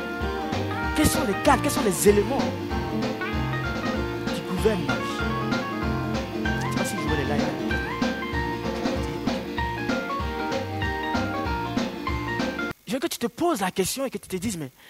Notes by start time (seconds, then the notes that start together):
Already playing: D2 F4
0.09 A#3 D4 F4, ride
0.21 D#2 D#3 A#3 D#4 G4, kick, ride
0.40 A#3 D#4 G4, ride
0.51 G2 D#3 A#3 D#4 G4, snare, ride
0.71 A#3 D#4 G4 A#4, ride
0.82 D#2 D#3 A#3 D#4 G4, kick, ride
1.01 A#3 D#4 G4 D#5, ride
1.13 A1 D#3 A#3 D#4 G4 F5, kick, snare, ride
1.33 A#3 D#4 G4 D#5, ride
1.44 A#1 A#2 F3 A#3 D4 F4 D5, kick, ride
1.64 A#3 D4 F4, ride
1.76 D2 F3 A#3 D4 F4, snare, ride
1.95 A#3 D4 F4, ride
2.07 A#1 A#2 F3 A#3 D4 F4, kick, ride
2.27 A#3 D4 F4, ride
2.39 G1 F3 A#3 D4 F4, snare, ride
2.59 A#3 D4 F4, ride
2.69 F1 F2 C3 D#3 A3 D#4 F4, kick, ride
2.89 D#3 A3 D#4 F4, ride
3.01 A1 D#3 A3 D#4 F4, snare, ride
3.20 D#3 A3 D#4 F4 G#4, ride
3.32 F1 F2 C3 D#3 A3 D#4 F4, kick, ride
3.52 D#3 A3 D#4 F4 D#5, ride
3.63 A1 D#3 A3 D#4 F4 F5, kick, snare
3.75 snare
3.83 D#3 A3 D#4 F4 D#5, snare
3.94 A#1 A#2 F3 A#3 D4 F4 F5, kick, ride
4.14 A#3 D4 F4, ride
4.25 D2 F3 A#3 D4 F4, snare, ride
4.44 A#3 D4 F4, ride
4.56 A#1 A#2 F3 A#3 D4 F4, kick, ride
4.76 A#3 D4 F4, ride
4.87 D2 F3 A#3 D4 F4 F5, snare, ride
5.00 C#5
5.07 A#3 D4 F4 G#4, snare, ride
5.19 F1 F2 C3 D#3 A3 D#4 F4 F5, kick, ride
5.30 C#5
5.38 D#3 A3 D#4 F4 G#4, ride
5.51 A1 D#3 A3 D#4 F4 F5, snare, ride
5.62 C#5
5.70 D#3 A3 D#4 F4 G#4, ride
5.81 F1 F2 C3 D#3 A3 D#4 F4, kick, ride
6.01 D#3 A3 D#4 F4, ride
6.13 A1 D#3 A3 D#4 F4, kick, snare, ride
6.32 D#3 A3 D#4 F4, ride
6.44 F1 F2 C3 D#3 A3 D#4 F4 G5, kick, ride
6.64 D#3 A3 D#4 F4 C6, ride
6.75 A1 D#3 A3 D#4 F4 G5, snare, ride
6.95 D#3 A3 D#4 F4 C6, ride
7.07 F1 F2 C3 D#3 A3 D#4 F4 A5, kick, ride
7.26 D#3 A3 D#4 F4, ride
7.38 A1 D#3 A3 D#4 F4, snare, ride
7.57 D#3 A3 D#4 F4, ride
7.68 A#1 A#2 F3 A#3 D4 F4 G5, kick, ride
7.89 A#3 D4 F4 C6, ride
7.99 D2 F3 A#3 D4 F4 G5, snare, ride
8.19 A#3 D4 F4 C6, ride
8.32 A#1 A#2 F3 A#3 D4 F4 A#5, kick, ride
8.51 A#3 D4 F4, ride
8.62 D2 F3 A#3 D4 F4, kick, snare
8.74 snare
8.82 A#3 D4 F4, snare
8.94 A#1 A#2 F3 A#3 D4 F4, kick, ride
9.13 A#3 D4 F4, ride
9.25 D2 F3 A#3 D4 F4, snare, ride
9.45 A#3 D4 F4, ride
9.56 A#1 A#2 F3 A#3 D4 F4 A#5, kick, ride
9.76 A#3 D4 F4 G#5, ride
9.87 D2 F3 A#3 D4 F4 F5, snare, ride
10.07 A#3 D4 F4 C#5, snare, ride
10.18 D#2 D#3 A#3 D#4 G4 A#4, kick, ride
10.38 A#3 D#4 G4 A#4, ride
10.49 G2 D#3 A#3 D#4 G4, snare, ride
10.70 A#3 D#4 G4, ride
10.81 D#2 D#3 A#3 D#4 G4 A#5, kick, ride
11.01 A#3 D#4 G4 A#5, ride
11.12 G2 D#3 A#3 D#4 G4 F5, kick, snare, ride
11.33 A#3 D#4 G4 C#5, snare, ride
11.44 A#1 A#2 F3 A#3 D4 F4 A#4, kick, ride
11.64 A#3 D4 F4, ride
11.75 D2 F3 A#3 D4 F4, snare, ride
11.96 A#3 D4 F4, ride
12.07 A#1 A#2 F3 A#3 D4 F4 C6, kick, ride
12.27 A#3 D4 F4 A#5, ride
12.38 D2 F3 A#3 D4 F4 G5, snare, ride
12.58 A#3 D4 F4 F5, snare, ride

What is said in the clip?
Quels sont les cadres, quels sont les éléments qui gouvernent ma vie? Je ne sais pas si Joël est là, il va aller au piano ou il est parti. Ok. Je veux que tu te poses la question et que tu te dises, mais